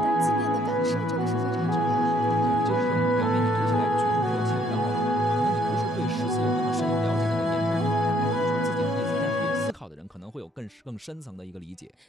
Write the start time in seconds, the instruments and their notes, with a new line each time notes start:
Already playing: ambient pad A2 E3 B3 C#4 B4 G#5, flugelhorn G#4
0.68 flugelhorn B4
1.18 flugelhorn F#4
1.69 flugelhorn G#4
2.70 flugelhorn B4
3.21 flugelhorn A4
3.73 flugelhorn G#4
4.23 flugelhorn F#4
4.73 flugelhorn G#4
6.28 flugelhorn F#4
6.79 flugelhorn E4
7.43 ambient pad C#4
7.81 flugelhorn G#4
8.32 flugelhorn B4
8.83 flugelhorn C#5